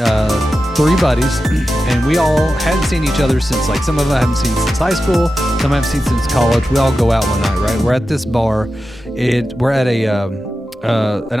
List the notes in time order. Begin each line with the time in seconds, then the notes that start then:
0.06 D2 C4 D4 F4 A4 E5 E6, kick, clap, closed hi-hat, shaker
0.18 closed hi-hat, shaker
0.29 D2 C4 D4 F4 A4 D5 D6, open hi-hat, ride, shaker
0.41 D2 C4 D4 F4 A4 D5 D6, closed hi-hat, shaker
0.52 A1 A3 C4 E4 A4 C5 C6 E6, kick, closed hi-hat, shaker
0.64 closed hi-hat, shaker
0.76 open hi-hat, ride, shaker
0.87 A1 A3 C4 E4 A4 C5 C6, closed hi-hat, shaker
0.99 kick, clap, closed hi-hat, shaker
1.10 closed hi-hat, shaker
1.22 A1 A3 C4 E4 A4 E5 E6 G6, open hi-hat, ride, shaker
1.33 closed hi-hat, shaker
1.45 A6, kick, closed hi-hat, shaker
1.56 closed hi-hat, shaker
1.68 A1 A3 C4 E4 A4 C5 C6, open hi-hat, ride, shaker
1.79 closed hi-hat, shaker
1.91 G6, kick, clap, closed hi-hat, shaker
2.02 A1 A3 C4 E4 A4 D5 D6, closed hi-hat, shaker
2.14 A6, open hi-hat, ride, shaker
2.26 closed hi-hat, shaker
2.37 G1 G3 C4 D4 G4 C5 C6 G6, kick, closed hi-hat, shaker
2.49 closed hi-hat, shaker
2.60 open hi-hat, ride, shaker
2.72 G1 G3 C4 D4 G4 C5 C6, closed hi-hat, shaker
2.83 kick, clap, closed hi-hat, shaker
2.95 closed hi-hat, shaker
3.06 G1 G3 C4 D4 G4 E5 E6, open hi-hat, ride, shaker
3.18 closed hi-hat, shaker
3.29 kick, closed hi-hat, shaker
3.41 closed hi-hat, shaker
3.52 G1 G3 C4 D4 G4 C5 C6, open hi-hat, ride, shaker
3.64 closed hi-hat, shaker
3.75 D6, kick, clap, closed hi-hat, shaker
3.87 G1 G3 C4 D4 G4 D5 D6, closed hi-hat, shaker
3.99 open hi-hat, ride, shaker
4.10 closed hi-hat, shaker
4.22 A1 A3 C4 E4 A4 C5 C6 E6, kick, closed hi-hat, shaker
4.33 closed hi-hat, shaker
4.45 open hi-hat, ride, shaker
4.56 A1 A3 C4 E4 A4 C5 C6, closed hi-hat, shaker
4.68 kick, clap, closed hi-hat, shaker
4.79 closed hi-hat, shaker
4.91 A1 A3 C4 E4 A4 E5 E6 F6, open hi-hat, ride, shaker
5.02 closed hi-hat, shaker
5.14 E6, kick, closed hi-hat, shaker
5.25 closed hi-hat, shaker
5.37 A1 A3 C4 E4 A4 C5 C6 E6, open hi-hat, ride, shaker
5.49 closed hi-hat, shaker
5.60 kick, clap, closed hi-hat, shaker
5.72 A1 A3 C4 E4 A4 D5 D6, closed hi-hat, shaker
5.83 A6, open hi-hat, ride, shaker
5.95 closed hi-hat, shaker
6.06 D2 C4 D4 F4 A4 C5 C6, kick, closed hi-hat, shaker
6.18 closed hi-hat, shaker
6.29 open hi-hat, ride, shaker
6.41 D2 C4 D4 F4 A4 C5 C6, closed hi-hat, shaker
6.52 kick, clap, closed hi-hat, shaker
6.64 clap, closed hi-hat, shaker
6.75 D2 C4 D4 F4 A4 E5 E6, open hi-hat, ride, shaker
6.87 closed hi-hat, shaker
6.99 kick, closed hi-hat, shaker
7.10 closed hi-hat, shaker
7.22 D2 C4 D4 F4 A4 C5 C6, open hi-hat, ride, shaker
7.33 closed hi-hat, shaker
7.45 D6, kick, clap, closed hi-hat, shaker
7.56 D2 C4 D4 F4 A4 D5 D6, closed hi-hat, shaker
7.68 open hi-hat, high tom, ride, shaker
7.79 closed hi-hat, mid tom, shaker
7.90 A3 C4 E4 A4 C5 E6, sub drop
8.25 A3 C4 E4 A4 C5
8.60 A3 C4 E4 A4 E5 F6
8.83 E6
9.05 A3 C4 E4 A4 C5 E6
9.41 A3 C4 E4 A4 D5
9.52 F6
9.74 G3 C4 D4 G4 C5 G6
9.99 D6
10.10 G3 C4 D4 G4 C5
10.22 E6
10.45 G3 C4 D4 G4 E5 D6
10.68 C6
10.91 G3 C4 D4 G4 C5
11.01 G3 C4 D4 C5
11.14 D6
11.25 G3 C4 D4 G4 D5